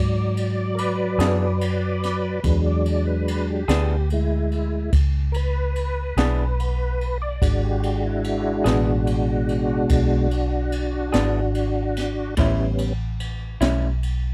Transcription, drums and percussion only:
0.37 ride medium
0.78 ride medium
1.20 snare medium
1.20 ride medium
1.61 ride medium
2.03 snare soft
2.03 ride medium
2.44 kick loud
2.44 ride medium
2.86 ride medium
3.28 ride medium
3.69 snare loud
3.69 ride medium
4.10 ride medium
4.51 ride soft
4.93 kick loud
4.93 ride medium
5.34 ride medium
5.76 ride soft
6.17 snare loud
6.17 ride medium
6.60 ride medium
7.01 ride soft
7.42 kick loud
7.42 ride medium
7.83 ride medium
8.24 ride medium
8.66 snare loud
8.66 ride medium
9.07 ride medium
9.49 ride medium
9.90 kick loud
9.90 ride medium
10.31 ride medium
10.72 ride medium
11.13 snare medium
11.13 ride medium
11.55 ride medium
11.97 snare soft
11.97 ride medium
12.37 kick loud
12.37 ride medium
12.78 ride medium
13.20 ride medium
13.61 snare loud
13.61 ride medium
14.03 ride medium

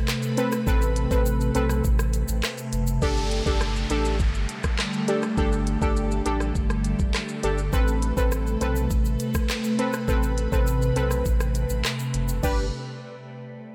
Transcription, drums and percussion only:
0.08 cross-stick medium
0.08 clap loud
0.08 shaker medium
0.22 shaker medium
0.37 closed hi-hat medium
0.37 shaker medium
0.52 cross-stick loud
0.52 shaker medium
0.67 kick loud
0.67 shaker medium
0.82 shaker medium
0.96 closed hi-hat medium
0.96 shaker medium
1.11 kick loud
1.11 shaker medium
1.26 shaker medium
1.41 shaker medium
1.41 shaker soft
1.55 closed hi-hat medium
1.55 shaker medium
1.55 shaker soft
1.69 cross-stick medium
1.69 shaker medium
1.84 kick medium
1.84 shaker medium
1.99 cross-stick medium
1.99 shaker medium
2.13 closed hi-hat medium
2.13 shaker medium
2.28 shaker medium
2.43 cross-stick loud
2.43 clap loud
2.43 shaker medium
2.58 shaker medium
2.73 closed hi-hat medium
2.73 shaker medium
2.87 shaker medium
3.02 kick loud
3.02 shaker medium
3.17 shaker medium
3.31 closed hi-hat medium
3.31 shaker medium
3.46 kick loud
3.46 shaker medium
3.61 cross-stick loud
3.61 shaker medium
3.76 shaker medium
3.90 closed hi-hat medium
3.90 shaker medium
4.05 shaker medium
4.20 kick medium
4.20 shaker medium
4.35 shaker medium
4.49 closed hi-hat medium
4.49 shaker medium
4.64 kick loud
4.64 cross-stick loud
4.64 shaker medium
4.79 cross-stick medium
4.79 clap medium
4.79 shaker medium
4.93 shaker medium
5.08 closed hi-hat medium
5.08 shaker medium
5.23 cross-stick medium
5.23 shaker medium
5.37 kick loud
5.37 shaker medium
5.52 shaker medium
5.67 closed hi-hat medium
5.67 shaker medium
5.82 kick loud
5.82 shaker medium
5.96 shaker medium
6.11 shaker medium
6.26 closed hi-hat medium
6.26 shaker medium
6.40 cross-stick medium
6.40 shaker medium
6.55 kick medium
6.55 shaker medium
6.70 cross-stick medium
6.70 shaker medium
6.84 closed hi-hat medium
6.84 shaker medium
6.99 kick loud
6.99 shaker medium
7.14 cross-stick medium
7.14 clap medium
7.14 shaker medium
7.28 shaker medium
7.43 closed hi-hat medium
7.43 shaker medium
7.58 shaker medium
7.73 kick loud
7.73 shaker medium
7.88 shaker medium
8.02 closed hi-hat medium
8.02 shaker medium
8.17 kick loud
8.17 shaker medium
8.32 cross-stick loud
8.32 shaker medium
8.47 shaker medium
8.47 shaker soft
8.61 closed hi-hat medium
8.61 shaker medium
8.61 shaker soft
8.76 shaker medium
8.90 kick medium
8.90 shaker medium
9.05 shaker medium
9.19 closed hi-hat medium
9.19 shaker medium
9.34 kick loud
9.34 cross-stick loud
9.34 shaker medium
9.49 cross-stick medium
9.49 clap loud
9.49 shaker medium
9.64 shaker medium
9.79 closed hi-hat medium
9.79 shaker medium
9.93 cross-stick medium
9.93 shaker medium
10.08 kick loud
10.08 shaker medium
10.23 shaker medium
10.38 closed hi-hat medium
10.38 shaker medium
10.52 kick loud
10.52 shaker medium
10.67 shaker medium
10.82 shaker medium
10.82 shaker soft
10.96 closed hi-hat medium
10.96 shaker medium
10.96 shaker soft
11.11 cross-stick medium
11.11 shaker medium
11.25 kick medium
11.25 shaker medium
11.40 cross-stick medium
11.40 shaker medium
11.55 closed hi-hat medium
11.55 shaker medium
11.69 shaker medium
11.85 cross-stick medium
11.85 clap medium
11.85 shaker medium
11.99 shaker medium
12.14 closed hi-hat medium
12.14 shaker medium
12.28 shaker medium
12.43 kick loud
12.43 crash medium
12.43 shaker medium

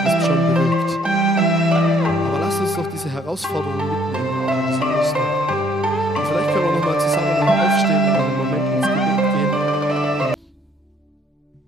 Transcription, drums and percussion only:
0.72 high woodblock medium
2.06 high woodblock medium
2.75 low woodblock soft
3.44 high woodblock medium
4.82 high woodblock medium
6.15 high woodblock medium
7.47 high woodblock medium
8.15 low woodblock soft
8.84 high woodblock medium
10.21 high woodblock soft

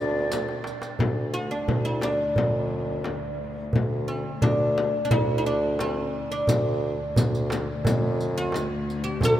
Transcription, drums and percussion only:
0.32 riq medium
0.32 darbuka tek medium
0.32 frame drum medium
0.49 darbuka ka medium
0.64 riq soft
0.64 darbuka tek medium
0.82 riq soft
0.82 darbuka ka medium
0.99 darbuka dum medium
0.99 frame drum medium
1.34 darbuka ka soft
1.68 darbuka dum medium
1.68 frame drum medium
2.01 darbuka tek medium
2.01 frame drum medium
2.19 darbuka ka soft
2.36 darbuka dum medium
2.36 frame drum medium
3.04 darbuka tek medium
3.04 frame drum medium
3.73 darbuka dum medium
3.73 frame drum medium
4.09 darbuka ka soft
4.42 darbuka dum medium
4.42 frame drum medium
4.78 frame drum medium
4.94 darbuka ka soft
5.11 darbuka dum medium
5.11 frame drum medium
5.79 darbuka tek medium
5.79 frame drum medium
6.31 darbuka ka soft
6.47 riq medium
6.47 darbuka dum medium
6.47 frame drum medium
6.83 darbuka ka soft
7.16 riq medium
7.16 darbuka dum medium
7.16 frame drum medium
7.35 riq soft
7.50 riq soft
7.50 darbuka tek medium
7.50 frame drum medium
7.68 darbuka ka soft
7.85 riq medium
7.85 darbuka dum medium
7.85 frame drum medium
8.20 riq soft
8.52 riq soft
8.52 darbuka tek medium
8.52 frame drum medium
8.90 riq soft
9.04 darbuka ka soft
9.21 riq medium
9.21 darbuka dum medium
9.21 frame drum medium

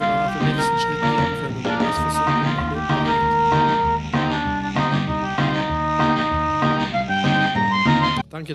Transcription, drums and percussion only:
0.10 long guiro medium
0.41 high conga medium
0.41 short guiro medium
0.56 short guiro medium
0.72 long guiro medium
1.03 high conga medium
1.03 short guiro medium
1.18 high conga medium
1.18 short guiro medium
1.34 long guiro medium
1.49 low conga medium
1.65 low conga medium
1.65 short guiro medium
1.80 low conga medium
1.80 short guiro medium
1.96 bombo low medium
1.96 long guiro medium
2.27 bombo rim medium
2.27 high conga medium
2.27 short guiro medium
2.42 high conga medium
2.42 short guiro medium
2.58 bombo low medium
2.58 bombo rim medium
2.58 long guiro medium
2.89 bombo rim medium
2.89 high conga medium
2.89 short guiro medium
3.05 short guiro medium
3.21 bombo low medium
3.21 long guiro medium
3.51 bombo rim medium
3.51 high conga medium
3.51 short guiro medium
3.67 short guiro medium
3.82 bombo low medium
3.82 long guiro medium
4.13 bombo rim medium
4.13 high conga medium
4.13 short guiro medium
4.30 short guiro medium
4.45 bombo low medium
4.45 long guiro medium
4.75 bombo rim medium
4.75 high conga medium
4.75 short guiro medium
4.91 high conga medium
4.91 short guiro medium
5.07 bombo low medium
5.07 long guiro medium
5.38 bombo rim medium
5.38 high conga medium
5.38 short guiro medium
5.54 short guiro medium
5.69 bombo low medium
5.69 long guiro medium
6.00 bombo rim medium
6.00 high conga medium
6.00 short guiro medium
6.16 short guiro medium
6.31 bombo low medium
6.31 long guiro medium
6.62 bombo rim medium
6.62 high conga medium
6.62 short guiro medium
6.79 short guiro medium
6.94 high conga soft
6.94 long guiro medium
7.24 high conga medium
7.24 short guiro medium
7.41 short guiro medium
7.55 high conga soft
7.55 low conga medium
7.55 long guiro medium
7.85 high conga medium
7.85 short guiro medium
8.03 short guiro medium
8.16 high conga soft
8.16 low conga medium
8.16 long guiro medium

